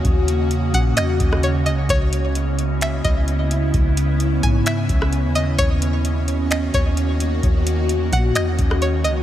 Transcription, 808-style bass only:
X:1
M:4/4
L:1/16
Q:1/4=130
K:D#phr
V:1 name="808-style bass" clef=bass
D,,4 E,,2 A,,2 E,,2 D,,4 C,,2 | C,,8- C,,2 C,,6 | C,,6 G,,4 C,,3 D,,3 | D,,8- D,,2 D,,6 |
D,,4 E,,2 A,,2 E,,2 D,,4 C,,2 |]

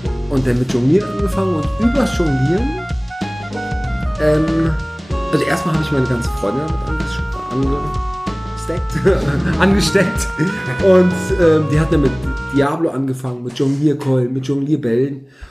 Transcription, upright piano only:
X:1
M:4/4
L:1/8
Q:"Swing 16ths" 1/4=95
K:Ebm
V:1 name="Upright piano"
[G,B,FA] z6 z | z3 [A,C=DB]3 z2 | [G,DFA]3 z4 z | [G,=A,_F_A] z4 [^D,=A,^C^G] z2 |
z3 [^A,,^F,^D^G] z2 [F,^A,DG] z |]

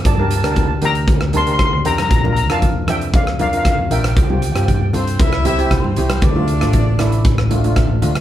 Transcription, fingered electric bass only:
X:1
M:4/4
L:1/16
Q:1/4=117
K:Gdor
V:1 name="Fingered electric bass" clef=bass
G,,3 D,,3 D,,6- D,, D,, F,,2 | B,,,3 F,,3 F,,6- F,, F,, B,,,2 | C,,3 G,,3 G,,2 C,,4- C,, G,, C,,2 | D,,3 A,,,3 A,,,6- A,,, A,,, D,,2 |]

